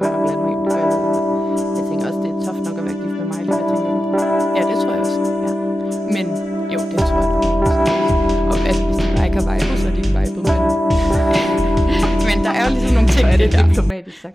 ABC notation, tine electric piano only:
X:1
M:4/4
L:1/16
Q:"Swing 16ths" 1/4=69
K:Em
V:1 name="Tine electric piano"
[G,DE]3 [G,DE]12- [G,DE] | [G,DE]3 [G,DE]12- [G,DE] | [G,DE]3 [G,DE]12- [G,DE] | [G,DE]3 [G,DE]12- [G,DE] |]